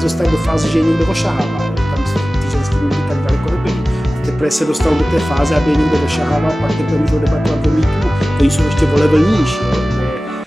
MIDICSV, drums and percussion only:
0, 0, Header, 1, 2, 480
1, 0, Start_track
1, 0, Key_signature, 1, "minor"
1, 0, Tempo, 378549
1, 318, Time_signature, 4, 2, 24, 8
1, 13235, End_track
2, 0, Start_track
2, 0, Title_t, "Drums"
2, 74, Note_on_c, 9, 42, 59
2, 201, Note_off_c, 9, 42, 0
2, 319, Note_on_c, 9, 36, 106
2, 321, Note_on_c, 9, 42, 87
2, 446, Note_off_c, 9, 36, 0
2, 447, Note_off_c, 9, 42, 0
2, 558, Note_on_c, 9, 42, 56
2, 566, Note_on_c, 9, 36, 69
2, 685, Note_off_c, 9, 42, 0
2, 693, Note_off_c, 9, 36, 0
2, 808, Note_on_c, 9, 42, 75
2, 815, Note_on_c, 9, 38, 95
2, 935, Note_off_c, 9, 42, 0
2, 942, Note_off_c, 9, 38, 0
2, 1046, Note_on_c, 9, 42, 64
2, 1173, Note_off_c, 9, 42, 0
2, 1286, Note_on_c, 9, 36, 73
2, 1286, Note_on_c, 9, 42, 78
2, 1412, Note_off_c, 9, 42, 0
2, 1413, Note_off_c, 9, 36, 0
2, 1532, Note_on_c, 9, 42, 64
2, 1658, Note_off_c, 9, 42, 0
2, 1763, Note_on_c, 9, 42, 70
2, 1770, Note_on_c, 9, 38, 99
2, 1889, Note_off_c, 9, 42, 0
2, 1897, Note_off_c, 9, 38, 0
2, 2011, Note_on_c, 9, 42, 63
2, 2138, Note_off_c, 9, 42, 0
2, 2248, Note_on_c, 9, 36, 101
2, 2253, Note_on_c, 9, 42, 89
2, 2375, Note_off_c, 9, 36, 0
2, 2380, Note_off_c, 9, 42, 0
2, 2483, Note_on_c, 9, 42, 54
2, 2492, Note_on_c, 9, 36, 66
2, 2610, Note_off_c, 9, 42, 0
2, 2619, Note_off_c, 9, 36, 0
2, 2728, Note_on_c, 9, 42, 76
2, 2736, Note_on_c, 9, 38, 101
2, 2855, Note_off_c, 9, 42, 0
2, 2863, Note_off_c, 9, 38, 0
2, 2969, Note_on_c, 9, 42, 67
2, 2970, Note_on_c, 9, 36, 79
2, 3096, Note_off_c, 9, 36, 0
2, 3096, Note_off_c, 9, 42, 0
2, 3210, Note_on_c, 9, 36, 71
2, 3213, Note_on_c, 9, 42, 78
2, 3337, Note_off_c, 9, 36, 0
2, 3340, Note_off_c, 9, 42, 0
2, 3445, Note_on_c, 9, 42, 60
2, 3448, Note_on_c, 9, 36, 80
2, 3571, Note_off_c, 9, 42, 0
2, 3575, Note_off_c, 9, 36, 0
2, 3686, Note_on_c, 9, 42, 72
2, 3693, Note_on_c, 9, 38, 98
2, 3813, Note_off_c, 9, 42, 0
2, 3820, Note_off_c, 9, 38, 0
2, 3935, Note_on_c, 9, 42, 61
2, 4062, Note_off_c, 9, 42, 0
2, 4172, Note_on_c, 9, 36, 101
2, 4174, Note_on_c, 9, 42, 82
2, 4298, Note_off_c, 9, 36, 0
2, 4301, Note_off_c, 9, 42, 0
2, 4407, Note_on_c, 9, 42, 54
2, 4414, Note_on_c, 9, 36, 68
2, 4533, Note_off_c, 9, 42, 0
2, 4540, Note_off_c, 9, 36, 0
2, 4649, Note_on_c, 9, 42, 74
2, 4657, Note_on_c, 9, 38, 93
2, 4776, Note_off_c, 9, 42, 0
2, 4784, Note_off_c, 9, 38, 0
2, 4887, Note_on_c, 9, 42, 64
2, 4890, Note_on_c, 9, 36, 82
2, 5013, Note_off_c, 9, 42, 0
2, 5017, Note_off_c, 9, 36, 0
2, 5131, Note_on_c, 9, 36, 75
2, 5133, Note_on_c, 9, 42, 80
2, 5258, Note_off_c, 9, 36, 0
2, 5260, Note_off_c, 9, 42, 0
2, 5372, Note_on_c, 9, 42, 63
2, 5498, Note_off_c, 9, 42, 0
2, 6090, Note_on_c, 9, 49, 88
2, 6091, Note_on_c, 9, 36, 110
2, 6216, Note_off_c, 9, 49, 0
2, 6218, Note_off_c, 9, 36, 0
2, 6327, Note_on_c, 9, 42, 56
2, 6334, Note_on_c, 9, 36, 72
2, 6454, Note_off_c, 9, 42, 0
2, 6461, Note_off_c, 9, 36, 0
2, 6558, Note_on_c, 9, 42, 80
2, 6566, Note_on_c, 9, 38, 102
2, 6685, Note_off_c, 9, 42, 0
2, 6693, Note_off_c, 9, 38, 0
2, 6801, Note_on_c, 9, 42, 66
2, 6810, Note_on_c, 9, 36, 86
2, 6927, Note_off_c, 9, 42, 0
2, 6937, Note_off_c, 9, 36, 0
2, 7049, Note_on_c, 9, 42, 90
2, 7050, Note_on_c, 9, 36, 78
2, 7176, Note_off_c, 9, 42, 0
2, 7177, Note_off_c, 9, 36, 0
2, 7279, Note_on_c, 9, 42, 72
2, 7287, Note_on_c, 9, 36, 80
2, 7406, Note_off_c, 9, 42, 0
2, 7413, Note_off_c, 9, 36, 0
2, 7518, Note_on_c, 9, 42, 72
2, 7525, Note_on_c, 9, 38, 105
2, 7645, Note_off_c, 9, 42, 0
2, 7652, Note_off_c, 9, 38, 0
2, 7763, Note_on_c, 9, 46, 64
2, 7889, Note_off_c, 9, 46, 0
2, 8008, Note_on_c, 9, 42, 91
2, 8134, Note_off_c, 9, 42, 0
2, 8237, Note_on_c, 9, 42, 60
2, 8364, Note_off_c, 9, 42, 0
2, 8483, Note_on_c, 9, 42, 82
2, 8491, Note_on_c, 9, 38, 107
2, 8610, Note_off_c, 9, 42, 0
2, 8618, Note_off_c, 9, 38, 0
2, 8727, Note_on_c, 9, 42, 70
2, 8853, Note_off_c, 9, 42, 0
2, 8975, Note_on_c, 9, 36, 78
2, 8975, Note_on_c, 9, 42, 91
2, 9102, Note_off_c, 9, 36, 0
2, 9102, Note_off_c, 9, 42, 0
2, 9212, Note_on_c, 9, 36, 83
2, 9215, Note_on_c, 9, 42, 70
2, 9339, Note_off_c, 9, 36, 0
2, 9342, Note_off_c, 9, 42, 0
2, 9447, Note_on_c, 9, 42, 81
2, 9454, Note_on_c, 9, 38, 105
2, 9573, Note_off_c, 9, 42, 0
2, 9580, Note_off_c, 9, 38, 0
2, 9692, Note_on_c, 9, 46, 67
2, 9693, Note_on_c, 9, 36, 91
2, 9819, Note_off_c, 9, 46, 0
2, 9820, Note_off_c, 9, 36, 0
2, 9924, Note_on_c, 9, 42, 100
2, 9931, Note_on_c, 9, 36, 114
2, 10051, Note_off_c, 9, 42, 0
2, 10058, Note_off_c, 9, 36, 0
2, 10163, Note_on_c, 9, 42, 58
2, 10175, Note_on_c, 9, 36, 73
2, 10290, Note_off_c, 9, 42, 0
2, 10301, Note_off_c, 9, 36, 0
2, 10408, Note_on_c, 9, 42, 82
2, 10416, Note_on_c, 9, 38, 107
2, 10535, Note_off_c, 9, 42, 0
2, 10543, Note_off_c, 9, 38, 0
2, 10646, Note_on_c, 9, 42, 65
2, 10651, Note_on_c, 9, 36, 89
2, 10772, Note_off_c, 9, 42, 0
2, 10777, Note_off_c, 9, 36, 0
2, 10889, Note_on_c, 9, 42, 87
2, 10890, Note_on_c, 9, 36, 84
2, 11016, Note_off_c, 9, 42, 0
2, 11017, Note_off_c, 9, 36, 0
2, 11127, Note_on_c, 9, 36, 84
2, 11127, Note_on_c, 9, 42, 75
2, 11254, Note_off_c, 9, 36, 0
2, 11254, Note_off_c, 9, 42, 0
2, 11358, Note_on_c, 9, 42, 78
2, 11365, Note_on_c, 9, 38, 103
2, 11485, Note_off_c, 9, 42, 0
2, 11492, Note_off_c, 9, 38, 0
2, 11602, Note_on_c, 9, 46, 66
2, 11729, Note_off_c, 9, 46, 0
2, 11846, Note_on_c, 9, 42, 96
2, 11972, Note_off_c, 9, 42, 0
2, 12077, Note_on_c, 9, 42, 62
2, 12204, Note_off_c, 9, 42, 0
2, 12323, Note_on_c, 9, 42, 84
2, 12331, Note_on_c, 9, 38, 106
2, 12450, Note_off_c, 9, 42, 0
2, 12458, Note_off_c, 9, 38, 0
2, 12561, Note_on_c, 9, 42, 71
2, 12687, Note_off_c, 9, 42, 0
2, 13235, End_track
0, 0, End_of_file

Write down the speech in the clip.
dostali do fáze, že je někdo ošahává. Jo? Tam ty ženský nikdy tak daleko nebyly. Teprve se dostanou do té fáze, aby je někdo ošahával, pak teprve můžou debatovat o mýtu. Oni jsou ještě o level níž. Jo? To je,